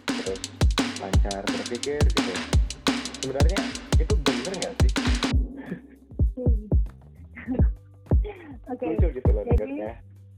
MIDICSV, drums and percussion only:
0, 0, Header, 1, 2, 480
1, 0, Start_track
1, 0, Tempo, 348837
1, 1560, Time_signature, 4, 2, 24, 8
1, 13185, End_track
2, 0, Start_track
2, 0, Title_t, "Drums"
2, 124, Note_on_c, 9, 38, 119
2, 124, Note_on_c, 9, 42, 88
2, 251, Note_off_c, 9, 42, 0
2, 251, Note_on_c, 9, 42, 36
2, 262, Note_off_c, 9, 38, 0
2, 363, Note_off_c, 9, 42, 0
2, 363, Note_on_c, 9, 42, 65
2, 489, Note_off_c, 9, 42, 0
2, 489, Note_on_c, 9, 42, 36
2, 605, Note_off_c, 9, 42, 0
2, 605, Note_on_c, 9, 42, 93
2, 743, Note_off_c, 9, 42, 0
2, 841, Note_on_c, 9, 36, 103
2, 845, Note_on_c, 9, 42, 67
2, 971, Note_off_c, 9, 42, 0
2, 971, Note_on_c, 9, 42, 36
2, 979, Note_off_c, 9, 36, 0
2, 1085, Note_off_c, 9, 42, 0
2, 1085, Note_on_c, 9, 38, 113
2, 1085, Note_on_c, 9, 42, 83
2, 1222, Note_off_c, 9, 38, 0
2, 1222, Note_off_c, 9, 42, 0
2, 1324, Note_on_c, 9, 42, 63
2, 1462, Note_off_c, 9, 42, 0
2, 1561, Note_on_c, 9, 36, 113
2, 1563, Note_on_c, 9, 42, 97
2, 1698, Note_off_c, 9, 36, 0
2, 1701, Note_off_c, 9, 42, 0
2, 1801, Note_on_c, 9, 42, 66
2, 1939, Note_off_c, 9, 42, 0
2, 2042, Note_on_c, 9, 38, 112
2, 2042, Note_on_c, 9, 42, 97
2, 2167, Note_off_c, 9, 42, 0
2, 2167, Note_on_c, 9, 42, 36
2, 2179, Note_off_c, 9, 38, 0
2, 2281, Note_off_c, 9, 42, 0
2, 2281, Note_on_c, 9, 42, 67
2, 2406, Note_off_c, 9, 42, 0
2, 2406, Note_on_c, 9, 42, 37
2, 2522, Note_off_c, 9, 42, 0
2, 2522, Note_on_c, 9, 42, 99
2, 2659, Note_off_c, 9, 42, 0
2, 2760, Note_on_c, 9, 36, 97
2, 2762, Note_on_c, 9, 42, 67
2, 2888, Note_off_c, 9, 42, 0
2, 2888, Note_on_c, 9, 42, 35
2, 2898, Note_off_c, 9, 36, 0
2, 3001, Note_off_c, 9, 42, 0
2, 3001, Note_on_c, 9, 38, 112
2, 3001, Note_on_c, 9, 42, 93
2, 3139, Note_off_c, 9, 38, 0
2, 3139, Note_off_c, 9, 42, 0
2, 3242, Note_on_c, 9, 38, 34
2, 3242, Note_on_c, 9, 42, 65
2, 3380, Note_off_c, 9, 38, 0
2, 3380, Note_off_c, 9, 42, 0
2, 3480, Note_on_c, 9, 36, 111
2, 3481, Note_on_c, 9, 42, 95
2, 3618, Note_off_c, 9, 36, 0
2, 3618, Note_off_c, 9, 42, 0
2, 3720, Note_on_c, 9, 42, 66
2, 3858, Note_off_c, 9, 42, 0
2, 3960, Note_on_c, 9, 38, 115
2, 3960, Note_on_c, 9, 42, 93
2, 4088, Note_off_c, 9, 42, 0
2, 4088, Note_on_c, 9, 42, 38
2, 4097, Note_off_c, 9, 38, 0
2, 4202, Note_off_c, 9, 42, 0
2, 4202, Note_on_c, 9, 42, 69
2, 4327, Note_off_c, 9, 42, 0
2, 4327, Note_on_c, 9, 42, 39
2, 4440, Note_off_c, 9, 42, 0
2, 4440, Note_on_c, 9, 42, 100
2, 4577, Note_off_c, 9, 42, 0
2, 4680, Note_on_c, 9, 36, 99
2, 4681, Note_on_c, 9, 42, 65
2, 4807, Note_off_c, 9, 42, 0
2, 4807, Note_on_c, 9, 42, 38
2, 4818, Note_off_c, 9, 36, 0
2, 4921, Note_off_c, 9, 42, 0
2, 4921, Note_on_c, 9, 38, 109
2, 4921, Note_on_c, 9, 42, 97
2, 5058, Note_off_c, 9, 38, 0
2, 5058, Note_off_c, 9, 42, 0
2, 5161, Note_on_c, 9, 42, 72
2, 5299, Note_off_c, 9, 42, 0
2, 5400, Note_on_c, 9, 36, 111
2, 5401, Note_on_c, 9, 42, 97
2, 5538, Note_off_c, 9, 36, 0
2, 5539, Note_off_c, 9, 42, 0
2, 5640, Note_on_c, 9, 36, 58
2, 5641, Note_on_c, 9, 42, 66
2, 5778, Note_off_c, 9, 36, 0
2, 5779, Note_off_c, 9, 42, 0
2, 5881, Note_on_c, 9, 38, 122
2, 5881, Note_on_c, 9, 42, 101
2, 6007, Note_off_c, 9, 42, 0
2, 6007, Note_on_c, 9, 42, 39
2, 6019, Note_off_c, 9, 38, 0
2, 6121, Note_off_c, 9, 42, 0
2, 6121, Note_on_c, 9, 42, 69
2, 6248, Note_off_c, 9, 42, 0
2, 6248, Note_on_c, 9, 42, 41
2, 6361, Note_off_c, 9, 42, 0
2, 6361, Note_on_c, 9, 42, 101
2, 6498, Note_off_c, 9, 42, 0
2, 6600, Note_on_c, 9, 36, 103
2, 6602, Note_on_c, 9, 42, 69
2, 6728, Note_off_c, 9, 42, 0
2, 6728, Note_on_c, 9, 42, 37
2, 6738, Note_off_c, 9, 36, 0
2, 6841, Note_off_c, 9, 42, 0
2, 6841, Note_on_c, 9, 38, 108
2, 6841, Note_on_c, 9, 42, 96
2, 6966, Note_on_c, 9, 36, 61
2, 6967, Note_off_c, 9, 38, 0
2, 6967, Note_on_c, 9, 38, 75
2, 6978, Note_off_c, 9, 42, 0
2, 7082, Note_on_c, 9, 42, 70
2, 7103, Note_off_c, 9, 36, 0
2, 7105, Note_off_c, 9, 38, 0
2, 7208, Note_on_c, 9, 38, 97
2, 7220, Note_off_c, 9, 42, 0
2, 7320, Note_on_c, 9, 36, 110
2, 7345, Note_off_c, 9, 38, 0
2, 7458, Note_off_c, 9, 36, 0
2, 7563, Note_on_c, 9, 42, 65
2, 7701, Note_off_c, 9, 42, 0
2, 7805, Note_on_c, 9, 42, 95
2, 7928, Note_off_c, 9, 42, 0
2, 7928, Note_on_c, 9, 42, 35
2, 8044, Note_off_c, 9, 42, 0
2, 8044, Note_on_c, 9, 42, 67
2, 8170, Note_off_c, 9, 42, 0
2, 8170, Note_on_c, 9, 42, 38
2, 8284, Note_off_c, 9, 42, 0
2, 8284, Note_on_c, 9, 42, 96
2, 8421, Note_off_c, 9, 42, 0
2, 8521, Note_on_c, 9, 36, 55
2, 8522, Note_on_c, 9, 42, 64
2, 8649, Note_off_c, 9, 42, 0
2, 8649, Note_on_c, 9, 42, 36
2, 8658, Note_off_c, 9, 36, 0
2, 8763, Note_off_c, 9, 42, 0
2, 8763, Note_on_c, 9, 42, 88
2, 8886, Note_on_c, 9, 36, 100
2, 8901, Note_off_c, 9, 42, 0
2, 9003, Note_on_c, 9, 42, 65
2, 9024, Note_off_c, 9, 36, 0
2, 9141, Note_off_c, 9, 42, 0
2, 9241, Note_on_c, 9, 36, 115
2, 9243, Note_on_c, 9, 42, 91
2, 9378, Note_off_c, 9, 36, 0
2, 9381, Note_off_c, 9, 42, 0
2, 9483, Note_on_c, 9, 42, 63
2, 9621, Note_off_c, 9, 42, 0
2, 9722, Note_on_c, 9, 42, 91
2, 9849, Note_off_c, 9, 42, 0
2, 9849, Note_on_c, 9, 42, 34
2, 9965, Note_off_c, 9, 42, 0
2, 9965, Note_on_c, 9, 42, 63
2, 10091, Note_off_c, 9, 42, 0
2, 10091, Note_on_c, 9, 42, 36
2, 10206, Note_off_c, 9, 42, 0
2, 10206, Note_on_c, 9, 42, 91
2, 10343, Note_off_c, 9, 42, 0
2, 10440, Note_on_c, 9, 36, 104
2, 10445, Note_on_c, 9, 42, 63
2, 10571, Note_off_c, 9, 42, 0
2, 10571, Note_on_c, 9, 42, 34
2, 10578, Note_off_c, 9, 36, 0
2, 10684, Note_off_c, 9, 42, 0
2, 10684, Note_on_c, 9, 42, 88
2, 10821, Note_off_c, 9, 42, 0
2, 10923, Note_on_c, 9, 42, 63
2, 11061, Note_off_c, 9, 42, 0
2, 11161, Note_on_c, 9, 36, 117
2, 11163, Note_on_c, 9, 42, 87
2, 11298, Note_off_c, 9, 36, 0
2, 11301, Note_off_c, 9, 42, 0
2, 11405, Note_on_c, 9, 42, 58
2, 11543, Note_off_c, 9, 42, 0
2, 11644, Note_on_c, 9, 42, 88
2, 11770, Note_off_c, 9, 42, 0
2, 11770, Note_on_c, 9, 42, 35
2, 11884, Note_off_c, 9, 42, 0
2, 11884, Note_on_c, 9, 42, 63
2, 12010, Note_off_c, 9, 42, 0
2, 12010, Note_on_c, 9, 42, 35
2, 12124, Note_off_c, 9, 42, 0
2, 12124, Note_on_c, 9, 42, 88
2, 12261, Note_off_c, 9, 42, 0
2, 12362, Note_on_c, 9, 36, 61
2, 12363, Note_on_c, 9, 42, 62
2, 12489, Note_off_c, 9, 42, 0
2, 12489, Note_on_c, 9, 42, 34
2, 12499, Note_off_c, 9, 36, 0
2, 12602, Note_off_c, 9, 42, 0
2, 12602, Note_on_c, 9, 42, 84
2, 12728, Note_on_c, 9, 36, 111
2, 12740, Note_off_c, 9, 42, 0
2, 12842, Note_on_c, 9, 42, 62
2, 12865, Note_off_c, 9, 36, 0
2, 12980, Note_off_c, 9, 42, 0
2, 13082, Note_on_c, 9, 36, 120
2, 13082, Note_on_c, 9, 42, 84
2, 13185, Note_off_c, 9, 36, 0
2, 13185, Note_off_c, 9, 42, 0
2, 13185, End_track
0, 0, End_of_file